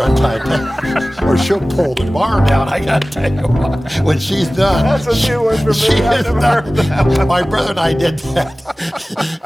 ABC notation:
X:1
M:3/4
L:1/16
Q:1/4=154
K:C
V:1 name="Grand piano" clef=bass
[C,,C,E,A,CG]2 z2 [C,,C,E,A,CG]2 z2 [C,,C,E,A,CG]2 z2 | [F,,F,A,CA]2 z2 [C,,C,F,A,CA]2 z2 [F,,F,A,CA]2 z/2 E,,/2 F,,/2 ^F,,/2 | [G,,,G,,D,G,B,G]2 z2 [D,,D,G,B,G]2 z2 [G,,,G,,D,G,B,G]2 z/2 A,,,/2 _B,,,/2 =B,,,/2 | [C,,C,G,B,E]2 z2 [G,,,G,,C,G,B,E]2 z2 [C,,C,G,B,E]2 z/2 B,,,/2 C,,/2 _D,,/2 |
[D,,D,E,A,E]2 z2 [A,,,A,,D,E,A,E]2 z2 [D,,D,E,A,E]2 z2 | [G,,,G,,D,G,B,F]2 z2 [D,,D,G,B,F]2 z2 [G,,,G,,D,G,B,F]2 z/2 A,,,/2 _B,,,/2 =B,,,/2 | [C,,C,E,G,CG]2 z2 [G,,,G,,E,G,CG]2 z2 [C,,C,E,G,CG]2 z2 | [C,,CEG]2 z8 z2 |]
V:2 name="Upright bass" clef=bass
C,,3/2 z2 z/2 C,,3/2 z2 z/2 C,,3/2 z2 z/2 | F,,3/2 z2 z/2 C,,3/2 z2 z/2 F,,3/2 z E,,,/2 F,,,/2 ^F,,,/2 | G,,,3/2 z2 z/2 D,,3/2 z2 z/2 G,,,3/2 z A,,,/2 _B,,,/2 =B,,,/2 | C,,3/2 z2 z/2 G,,,3/2 z2 z/2 C,,3/2 z B,,,/2 C,,/2 _D,,/2 |
D,,3/2 z2 z/2 A,,,3/2 z2 z/2 D,,3/2 z2 z/2 | G,,,3/2 z2 z/2 D,,3/2 z2 z/2 G,,,3/2 z A,,,/2 _B,,,/2 =B,,,/2 | C,,3/2 z2 z/2 G,,,3/2 z2 z/2 C,,3/2 z2 z/2 | C,,2 z8 z2 |]